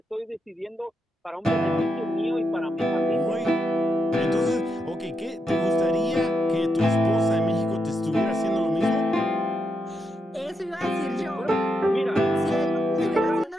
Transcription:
1.45 1.79 G2 medium
1.45 1.79 D3 medium
1.45 1.79 E3 medium
1.45 1.80 G3 medium
1.45 1.78 B3 medium
1.45 1.77 E4 medium
1.78 2.78 E3 soft
1.78 2.79 G3 soft
1.78 2.80 B3 soft
1.78 2.81 E4 soft
2.78 3.44 E3 soft
2.78 3.46 G3 soft
2.78 3.47 B3 medium
2.78 3.48 E4 medium
3.45 4.13 E3 medium
3.45 4.13 G3 medium
3.45 4.14 B3 medium
3.45 4.14 E4 medium
4.12 4.46 C3 medium
4.12 4.47 E3 medium
4.12 4.47 G3 medium
4.12 4.47 B3 medium
4.12 4.45 E4 medium
4.46 5.47 G3 soft
4.46 5.48 B3 soft
4.46 5.50 E4 soft
5.47 6.13 E3 medium
5.47 6.14 G3 soft
5.47 6.15 B3 medium
5.47 6.16 E4 medium
6.13 6.80 E3 medium
6.13 6.81 G3 medium
6.13 6.82 B3 soft
6.13 6.84 E4 medium
6.79 8.14 A2 medium
6.79 8.12 E3 medium
6.79 8.13 A3 medium
6.83 8.15 C4 medium
6.83 8.15 E4 medium
8.13 8.79 E3 medium
8.13 8.81 A3 soft
8.13 8.82 C4 medium
8.13 8.83 E4 medium
8.80 9.14 E3 soft
8.80 9.15 A3 medium
8.80 9.14 C4 medium
8.80 9.13 E4 medium
9.13 10.82 G3 soft
9.13 10.82 C4 medium
9.13 10.81 F4 medium
9.19 10.80 F3 soft
10.81 11.47 F3 medium
10.81 11.49 G3 medium
10.81 11.49 C4 medium
10.81 11.50 F4 medium
11.48 12.15 F3 medium
11.48 12.16 G3 medium
11.48 12.17 C4 medium
11.48 12.17 F4 medium
11.48 11.83 A4 medium
11.82 12.14 G4 medium
12.15 12.49 G2 medium
12.15 12.49 D3 medium
12.15 12.47 E3 medium
12.15 12.48 G3 medium
12.15 12.49 B3 medium
12.15 12.50 E4 medium
12.15 13.19 G4 medium
12.48 12.99 E3 medium
12.48 13.00 G3 soft
12.48 12.98 B3 medium
12.48 12.97 E4 medium
12.98 13.44 E3 soft
12.98 13.44 G3 soft
12.98 13.44 B3 soft
12.98 13.44 E4 soft
13.16 13.44 A4 medium

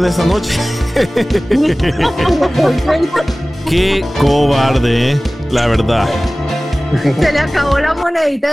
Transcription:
0.00 0.12 A#1 medium
0.00 1.82 A3 medium
0.00 1.78 A#3 medium
0.00 1.78 D4 medium
0.00 1.80 F4 medium
0.00 1.78 A4 medium
0.05 0.71 A#2 medium
0.05 0.71 A#3 medium
0.05 0.72 D4 medium
0.05 0.72 A4 medium
0.05 open hi-hat medium
0.20 0.30 D2 medium
0.20 0.30 A#3 medium
0.20 0.30 A4 medium
0.20 0.30 D5 loud
0.31 kick loud
0.31 snare loud
0.31 closed hi-hat medium
0.46 0.54 A#1 medium
0.56 0.76 A#2 medium
0.56 0.78 A#3 medium
0.56 0.77 A4 medium
0.56 0.77 D5 loud
0.56 open hi-hat medium
0.81 1.00 A#1 medium
0.81 kick loud
0.81 closed hi-hat medium
0.95 snare soft
1.06 open hi-hat soft
1.30 1.41 A#2 medium
1.30 kick loud
1.30 snare loud
1.30 closed hi-hat medium
1.43 1.53 A#1 loud
1.55 open hi-hat medium
1.69 1.78 C2 medium
1.78 2.10 D2 loud
1.78 1.96 D3 medium
1.78 3.75 D3 medium
1.78 3.75 F3 medium
1.78 3.75 C4 medium
1.78 1.96 C4 medium
1.78 1.96 E4 medium
1.78 1.97 F4 medium
1.78 3.75 E5 medium
1.78 kick loud
1.78 closed hi-hat medium
2.03 2.69 D3 medium
2.03 2.69 C4 medium
2.03 2.69 E4 medium
2.03 2.69 F4 medium
2.03 open hi-hat medium
2.18 2.28 F2 medium
2.18 2.28 A3 medium
2.18 2.28 F4 loud
2.18 2.28 C5 loud
2.29 kick loud
2.29 snare loud
2.29 closed hi-hat medium
2.43 2.52 D2 medium
2.54 2.74 D3 medium
2.54 2.75 A3 medium
2.54 2.75 F4 medium
2.54 2.75 C5 medium
2.54 open hi-hat medium
2.78 2.98 D2 medium
2.78 kick loud
2.78 closed hi-hat medium
3.03 open hi-hat medium
3.28 kick loud
3.28 snare loud
3.28 closed hi-hat medium
3.41 3.50 D2 medium
3.53 3.64 G1 medium
3.53 open hi-hat medium
3.67 3.75 A1 medium
3.76 4.07 A#1 loud
3.76 3.93 A#2 medium
3.76 5.72 A#3 medium
3.76 3.94 A#3 medium
3.76 5.72 D4 medium
3.76 3.94 D4 medium
3.76 5.73 A4 medium
3.76 3.94 A4 medium
3.76 kick loud
3.76 closed hi-hat medium
4.01 4.67 A#2 medium
4.01 4.67 A#3 medium
4.01 4.67 D4 medium
4.01 4.67 E4 loud
4.01 open hi-hat medium
4.15 4.25 D2 medium
4.15 4.25 A#3 loud
4.15 4.25 A4 medium
4.15 4.25 D5 loud
4.26 kick loud
4.26 snare loud
4.26 closed hi-hat medium
4.41 4.49 A#1 loud
4.52 4.71 A#2 loud
4.52 4.73 A#3 medium
4.52 4.73 A4 medium
4.52 4.72 D5 loud
4.52 open hi-hat medium
4.76 4.96 A#1 medium
4.76 kick loud
4.76 closed hi-hat medium
5.00 open hi-hat medium
5.25 kick loud
5.25 snare loud
5.25 closed hi-hat medium
5.39 5.48 D2 loud
5.49 5.64 A#1 medium
5.49 open hi-hat medium
5.64 5.73 C2 medium
5.74 6.04 D2 loud
5.74 5.91 D3 medium
5.74 7.70 D3 medium
5.74 7.70 F3 medium
5.74 5.91 C4 medium
5.74 7.70 C4 medium
5.74 5.92 E4 medium
5.74 5.92 F4 medium
5.74 7.70 E5 medium
5.74 kick loud
5.74 closed hi-hat medium
5.98 6.64 D3 medium
5.98 6.64 C4 medium
5.98 6.64 E4 medium
5.98 6.64 F4 loud
5.98 open hi-hat medium
6.12 6.22 F2 medium
6.12 6.22 A3 medium
6.12 6.22 F4 medium
6.12 6.22 C5 loud
6.24 kick loud
6.24 snare loud
6.24 closed hi-hat medium
6.38 6.47 D2 medium
6.48 6.69 D3 loud
6.48 6.69 A3 medium
6.48 6.69 F4 loud
6.48 6.69 C5 loud
6.48 open hi-hat medium
6.73 6.93 D2 medium
6.73 kick loud
6.73 closed hi-hat medium
6.97 7.22 F3 medium
6.97 7.21 D4 medium
6.97 open hi-hat soft
7.22 7.47 A3 medium
7.22 7.46 F4 medium
7.22 kick loud
7.22 snare loud
7.22 closed hi-hat medium
7.37 7.46 D2 medium
7.47 7.62 G1 loud
7.47 7.95 C4 medium
7.47 7.72 A4 medium
7.47 open hi-hat medium
7.62 7.72 A1 medium
7.71 8.01 A#1 loud
7.71 7.88 A#2 medium
7.71 8.03 A#3 medium
7.71 7.89 A#3 medium
7.71 8.03 D4 medium
7.71 7.89 D4 medium
7.71 8.03 A4 medium
7.71 7.89 A4 medium
7.71 kick loud
7.71 closed hi-hat medium
7.96 8.03 A#2 medium
7.96 8.03 A#3 medium
7.96 8.03 D4 medium
7.96 8.03 A4 loud
7.96 open hi-hat medium

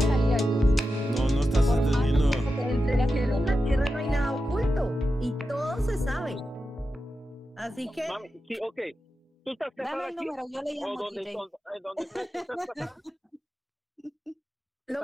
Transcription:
0.00 0.33 A1 medium
0.00 0.38 A2 loud
0.00 0.77 G#3 medium
0.00 0.39 A3 loud
0.00 0.40 C#4 loud
0.00 0.38 C#4 medium
0.00 0.78 E4 medium
0.00 0.41 G#4 loud
0.00 4.64 A4 medium
0.00 closed hi-hat medium
0.38 1.41 A2 medium
0.38 1.41 A3 medium
0.38 0.77 C#4 medium
0.38 1.41 C#4 medium
0.38 1.42 G#4 medium
0.38 closed hi-hat medium
0.62 0.76 B1 medium
0.62 kick medium
0.77 1.92 G#3 medium
0.77 2.31 C#4 medium
0.77 1.54 E4 medium
0.77 finger snap loud
0.77 closed hi-hat medium
1.17 1.49 G#1 medium
1.17 closed hi-hat soft
1.29 closed hi-hat soft
1.42 closed hi-hat soft
1.53 2.50 A1 loud
1.53 2.56 A2 loud
1.53 4.63 A2 medium
1.53 2.56 A3 loud
1.53 2.57 C#4 loud
1.53 2.32 E4 medium
1.53 2.57 G#4 loud
1.53 kick loud
1.53 closed hi-hat medium
1.93 2.31 G#3 medium
1.93 closed hi-hat medium
2.16 kick medium
2.32 3.08 G#3 medium
2.32 3.08 C#4 medium
2.32 3.09 E4 medium
2.32 finger snap loud
2.32 closed hi-hat medium
2.69 2.89 A1 medium
2.69 2.89 A2 medium
2.69 2.89 A3 medium
2.69 2.90 C#4 medium
2.69 2.90 G#4 medium
2.92 3.40 A2 medium
2.92 3.06 A2 medium
2.92 3.40 A3 medium
2.92 3.41 C#4 medium
2.92 3.41 B4 medium
2.92 kick medium
3.09 3.41 A1 medium
3.09 3.84 G#3 medium
3.09 3.46 C#4 medium
3.09 3.86 E4 medium
3.09 closed hi-hat medium
3.46 4.48 A2 medium
3.46 4.49 A3 medium
3.46 3.85 C#4 medium
3.46 4.49 C#4 medium
3.46 4.50 G#4 medium
3.46 3.83 F#5 medium
3.46 kick medium
3.46 closed hi-hat medium
3.70 3.83 C#2 medium
3.70 kick medium
3.85 3.95 F#1 soft
3.85 4.71 G#3 medium
3.85 4.72 C#4 medium
3.85 4.63 E4 medium
3.85 4.07 E5 medium
3.85 finger snap loud
3.85 closed hi-hat medium
4.08 4.22 F#1 medium
4.08 4.23 G#5 medium
4.08 kick medium
4.24 4.60 B5 medium
4.24 closed hi-hat soft
4.37 closed hi-hat soft
4.47 4.60 A#1 medium
4.47 closed hi-hat soft
4.62 5.64 B2 loud
4.62 6.92 B2 medium
4.62 5.64 B3 loud
4.62 4.70 D4 medium
4.62 5.40 D#4 medium
4.62 5.65 A4 loud
4.62 kick loud
4.62 closed hi-hat medium
4.69 5.68 D#4 loud
5.01 5.39 F#3 medium
5.01 kick medium
5.01 closed hi-hat medium
5.40 6.15 F#3 medium
5.40 6.16 A3 medium
5.40 6.17 D#4 medium
5.40 finger snap medium
5.40 closed hi-hat medium
5.77 5.96 B2 medium
5.77 5.97 B3 medium
5.77 5.97 D#4 medium
5.77 5.98 G#4 medium
5.77 kick medium
5.99 6.47 B2 medium
5.99 6.48 B3 medium
5.99 6.48 D#4 medium
5.99 6.17 B4 medium
5.99 kick medium
6.17 7.02 F#3 medium
6.17 6.54 A3 medium
6.17 7.03 D#4 medium
6.17 6.38 D#5 medium
6.17 6.38 A5 medium
6.17 closed hi-hat medium
6.39 6.76 C#5 medium
6.39 6.75 F#5 medium
6.55 7.02 A3 medium
6.55 closed hi-hat medium
6.77 6.93 A4 medium
6.77 7.14 D#5 medium
6.77 kick medium
6.92 7.61 B2 medium
6.92 7.79 B2 medium
6.92 7.61 B3 medium
6.92 7.61 D#4 medium
6.92 7.62 A4 medium
6.92 finger snap loud
6.92 closed hi-hat medium
7.32 closed hi-hat soft
7.45 closed hi-hat soft
7.58 closed hi-hat soft
7.69 8.71 E3 loud
7.69 11.20 E3 medium
7.69 8.72 B3 loud
7.69 8.72 D4 loud
7.69 7.78 F#4 medium
7.69 8.48 G#4 medium
7.78 8.76 G#4 loud
8.09 8.47 B3 medium
8.47 9.24 B3 medium
8.47 9.24 D4 medium
8.47 9.25 G#4 medium
8.47 finger snap medium
8.84 9.04 E3 medium
8.84 9.05 B3 medium
8.84 9.05 D4 medium
8.84 9.05 B4 medium
9.07 9.55 E3 medium
9.07 9.56 B3 medium
9.07 9.56 D4 medium
9.07 9.56 G#4 medium
9.24 10.01 B3 medium
9.24 9.62 D4 medium
9.24 10.02 G#4 medium
9.61 10.64 E3 medium
9.61 10.64 B3 medium
9.61 10.01 D4 medium
9.61 10.65 D4 medium
9.61 10.65 G#4 medium
10.01 11.37 B3 medium
10.01 11.37 D4 medium
10.01 11.37 G#4 medium
10.01 finger snap loud

